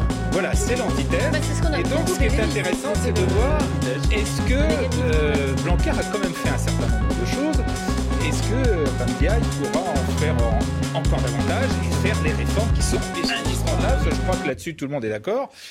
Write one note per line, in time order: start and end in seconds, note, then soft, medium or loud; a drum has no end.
0.00 0.29 A1 medium
0.00 0.10 C#4 medium
0.00 kick medium
0.10 0.53 F#3 medium
0.10 snare loud
0.10 closed hi-hat medium
0.32 snare soft
0.32 closed hi-hat medium
0.53 0.72 F#1 medium
0.53 0.87 F#3 medium
0.53 kick loud
0.53 closed hi-hat medium
0.67 snare soft
0.76 closed hi-hat medium
0.88 1.17 B1 medium
0.88 0.97 C#4 loud
0.88 snare medium
0.97 snare loud
0.97 closed hi-hat medium
1.10 1.19 C#4 medium
1.10 snare medium
1.19 2.05 A1 loud
1.19 1.31 B3 medium
1.19 closed hi-hat medium
1.32 snare soft
1.41 1.62 E3 medium
1.41 closed hi-hat medium
1.62 1.74 F#4 medium
1.62 kick loud
1.62 closed hi-hat medium
1.75 1.85 C#4 medium
1.85 2.28 F#3 medium
1.85 snare loud
1.85 closed hi-hat medium
1.97 closed hi-hat soft
2.07 snare soft
2.07 closed hi-hat medium
2.19 kick loud
2.28 2.47 C#2 loud
2.28 2.62 C#3 medium
2.28 kick loud
2.28 closed hi-hat medium
2.41 snare soft
2.50 closed hi-hat medium
2.63 2.72 G#3 loud
2.63 closed hi-hat soft
2.73 snare loud
2.73 closed hi-hat medium
2.85 2.94 G#3 medium
2.85 closed hi-hat soft
2.94 3.80 E2 loud
2.94 3.05 F#3 medium
2.94 closed hi-hat medium
3.16 3.37 B2 medium
3.16 closed hi-hat medium
3.28 snare soft
3.37 3.49 C#4 medium
3.37 kick loud
3.37 closed hi-hat medium
3.50 3.60 G#3 loud
3.50 kick medium
3.60 4.03 C#3 medium
3.60 snare loud
3.60 closed hi-hat medium
3.82 snare soft
3.82 closed hi-hat medium
4.03 4.23 C#2 loud
4.03 4.37 C#3 medium
4.03 kick loud
4.03 closed hi-hat medium
4.16 snare soft
4.26 closed hi-hat medium
4.38 4.67 F#2 medium
4.38 4.47 G#3 loud
4.38 snare soft
4.48 kick medium
4.48 closed hi-hat medium
4.60 4.69 G#3 medium
4.60 kick medium
4.70 5.55 E2 loud
4.70 4.81 F#3 medium
4.70 snare loud
4.70 closed hi-hat medium
4.92 5.13 B2 medium
4.92 closed hi-hat medium
5.13 5.25 C#4 medium
5.13 kick loud
5.13 closed hi-hat medium
5.26 5.35 G#3 medium
5.35 5.78 C#3 medium
5.35 snare loud
5.35 closed hi-hat medium
5.47 closed hi-hat soft
5.57 snare soft
5.57 closed hi-hat medium
5.70 kick medium
5.79 5.98 F#1 loud
5.79 6.12 F#3 medium
5.79 kick loud
5.79 closed hi-hat medium
5.92 snare medium
6.02 closed hi-hat medium
6.13 6.23 C#4 loud
6.13 closed hi-hat soft
6.23 snare loud
6.23 closed hi-hat medium
6.35 6.44 C#4 medium
6.35 closed hi-hat soft
6.44 7.30 A1 loud
6.44 6.56 B3 loud
6.44 snare medium
6.44 closed hi-hat medium
6.67 6.88 E3 medium
6.67 closed hi-hat medium
6.79 snare soft
6.88 7.00 F#4 medium
6.88 kick loud
6.88 closed hi-hat medium
7.01 7.10 C#4 medium
7.01 kick loud
7.10 7.53 F#3 medium
7.10 snare loud
7.10 closed hi-hat medium
7.32 snare medium
7.32 closed hi-hat medium
7.53 7.73 F#1 loud
7.53 7.87 F#3 medium
7.53 kick loud
7.53 closed hi-hat medium
7.67 snare soft
7.76 closed hi-hat medium
7.88 8.18 B1 medium
7.88 7.98 C#4 loud
7.88 snare medium
7.97 snare loud
7.97 closed hi-hat medium
8.10 8.19 C#4 medium
8.10 snare medium
8.20 9.05 A1 loud
8.20 8.31 B3 loud
8.20 closed hi-hat medium
8.33 snare soft
8.42 8.63 E3 medium
8.42 closed hi-hat medium
8.64 8.75 F#4 medium
8.64 kick loud
8.64 closed hi-hat medium
8.76 8.85 C#4 medium
8.86 9.29 F#3 medium
8.86 snare loud
8.86 closed hi-hat medium
8.98 closed hi-hat soft
9.08 snare soft
9.08 closed hi-hat medium
9.20 kick loud
9.29 9.48 C#2 loud
9.29 9.63 C#3 medium
9.29 kick loud
9.29 closed hi-hat medium
9.42 snare soft
9.52 closed hi-hat medium
9.64 9.73 G#3 loud
9.64 closed hi-hat soft
9.73 snare loud
9.73 closed hi-hat medium
9.85 9.94 G#3 medium
9.85 closed hi-hat soft
9.95 10.80 E2 loud
9.95 10.06 F#3 loud
9.95 snare soft
9.95 closed hi-hat medium
10.08 snare soft
10.17 10.38 B2 medium
10.17 closed hi-hat medium
10.39 10.50 C#4 medium
10.39 kick loud
10.39 closed hi-hat medium
10.51 10.61 G#3 loud
10.51 kick medium
10.61 11.04 C#3 medium
10.61 snare loud
10.61 closed hi-hat medium
10.82 snare soft
10.82 closed hi-hat medium
11.05 11.24 C#2 loud
11.05 11.38 C#3 medium
11.05 kick loud
11.05 closed hi-hat medium
11.17 snare soft
11.27 closed hi-hat medium
11.39 11.68 F#2 medium
11.39 11.48 G#3 loud
11.39 snare medium
11.48 snare loud
11.48 closed hi-hat medium
11.61 11.70 G#3 medium
11.61 snare medium
11.70 12.26 E2 medium
11.70 11.82 F#3 loud
11.70 snare loud
11.70 closed hi-hat medium
11.83 closed hi-hat soft
11.92 12.14 B2 medium
11.92 snare soft
11.92 closed hi-hat medium
12.04 snare soft
12.14 12.26 C#4 medium
12.14 closed hi-hat medium
12.26 12.58 C#2 medium
12.26 12.36 G#3 loud
12.26 snare soft
12.37 12.79 C#3 medium
12.49 snare soft
12.49 closed hi-hat medium
12.58 12.77 E2 medium
12.58 snare soft
12.58 closed hi-hat medium
12.70 kick loud
12.80 12.99 F#1 loud
12.80 13.13 F#3 medium
12.80 kick loud
12.80 closed hi-hat medium
12.92 snare soft
13.02 closed hi-hat medium
13.14 13.23 C#4 loud
13.14 closed hi-hat soft
13.24 snare loud
13.24 closed hi-hat medium
13.36 13.45 C#4 medium
13.36 closed hi-hat soft
13.45 14.31 A1 medium
13.45 13.52 A3 medium
13.45 snare medium
13.45 closed hi-hat medium
13.67 13.88 E3 medium
13.67 closed hi-hat medium
13.79 snare soft
13.89 14.00 F#4 medium
13.89 kick medium
13.89 closed hi-hat medium
14.01 14.11 C#4 loud
14.01 kick medium
14.11 14.50 F#3 medium
14.11 snare loud
14.11 closed hi-hat medium
14.32 snare soft
14.32 closed hi-hat medium